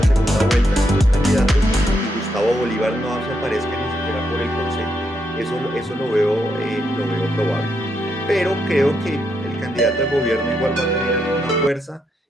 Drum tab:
CC |----------------|x---------------|----------------|----------------|
HH |xxoxxxoxxxoxxxox|xxxxxxxxxxxxxxxx|x-xxxxxxxxxxxxxx|xxxxxxxxxxxxxxxx|
CP |----x-----x-x---|----------------|----------------|----------------|
SD |---r------r-----|----------------|----------------|----------------|
BD |o---o---o---o---|----------------|----------------|----------------|

CC |----------------|----------------|
HH |xxxxxxxxxxxxxxxx|xxxxxxxxxxxxxxxx|
CP |----------------|----------------|
SD |----------------|----------------|
BD |----------------|----------------|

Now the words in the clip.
a segunda vuelta esos dos candidatos y Gustavo Bolívar no se aparezca ni siquiera por el Consejo. Eso, eso lo, veo, eh, lo veo probable. Pero creo que el candidato de gobierno igual va a tener alguna fuerza